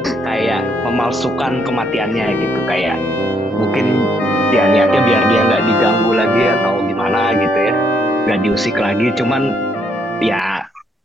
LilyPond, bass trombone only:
\new Staff \with { instrumentName = "Bass trombone" } { \clef bass \time 3/4 \key f \minor \tempo 4 = 86 f,8 g,8 f,8 f,8 bes,,4 | c,4 e,8 g,8 aes,4 | g,2 aes,8 bes,8 | b,8 g,8 g,8 r8 c8 bes,8 |
aes,8 g,8 aes,8 aes,8 bes,8 bes,8 | }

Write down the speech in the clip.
kayak memalsukan kematiannya gitu. Kayak mungkin ya niatnya biar dia nggak diganggu lagi atau gimana gitu ya nggak diusik lagi cuman ya